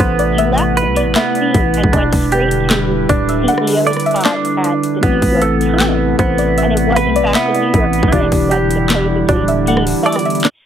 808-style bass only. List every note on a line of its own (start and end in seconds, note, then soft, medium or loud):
0.00 0.88 A1 loud
0.87 1.03 C2 loud
1.01 1.15 A1 loud
1.54 1.82 A1 loud
1.84 1.93 A1 loud
1.93 2.12 E1 loud
2.13 3.05 E1 loud
3.09 3.46 D1 loud
5.03 5.21 A1 loud
5.22 6.15 A1 loud
6.19 7.08 A1 loud
7.06 7.22 C2 loud
7.21 7.34 A1 loud
7.74 8.02 A1 loud
8.03 8.12 A1 loud
8.13 8.31 E1 loud
8.32 9.25 E1 loud
9.29 9.94 D1 loud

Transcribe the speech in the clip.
he left the BBC and went straight to CEO spot at the New York Times. And it was, in fact, the New York Times that supposedly debunked